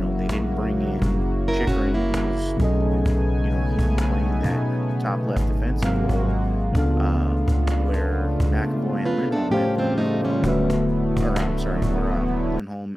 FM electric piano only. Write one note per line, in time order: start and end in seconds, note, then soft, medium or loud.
0.00 2.54 F#3 medium
0.00 2.55 C#4 medium
0.00 2.56 G#4 medium
0.00 2.57 A#4 medium
0.00 2.58 E5 medium
2.56 5.77 B2 medium
2.56 5.78 F#3 medium
2.56 5.79 C#4 medium
2.61 5.79 G#4 medium
2.61 5.80 A4 medium
2.61 5.81 D#5 medium
5.81 6.74 G#2 medium
5.81 6.74 F#3 medium
5.81 6.75 C4 medium
5.81 6.76 A#4 medium
5.81 6.76 F5 medium
6.71 9.46 C#3 medium
6.71 9.47 B3 medium
6.71 9.48 D4 medium
6.77 9.49 A4 medium
6.77 9.50 F5 medium
9.50 10.43 A2 medium
9.50 10.42 A3 medium
9.50 10.44 C#4 medium
9.50 10.44 G4 medium
9.50 10.45 C5 medium
9.50 10.45 F5 medium
10.41 12.60 D3 medium
10.41 12.60 A3 medium
10.41 12.60 F#4 medium
10.47 12.60 B4 medium
10.47 12.60 E5 medium